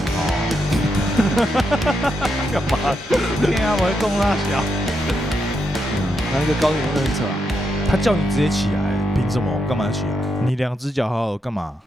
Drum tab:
CC |x-x-x-x-x-x-x-x-|x-x-x-x-x-x-x-x-|x-x-x-x-x-x-x-x-|x-x-x-x-x-x-x---|
SD |----o-------o---|----o-------o---|----o-------o---|----o-------o--o|
T1 |----------------|----------------|----------------|--------------o-|
BD |o-o---o-------o-|o-------o-------|o-o---o-------o-|o-------o-------|

CC |----x-----------|----------------|
SD |o---------------|----------------|
T1 |----------------|----------------|
BD |o---o-----------|----------------|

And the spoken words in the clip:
哦，干嘛？听下无供他小，对啊，啊那个高铁那个很扯啊。他叫你直接起来，凭什么？我干嘛要起来？你两只脚好好干嘛？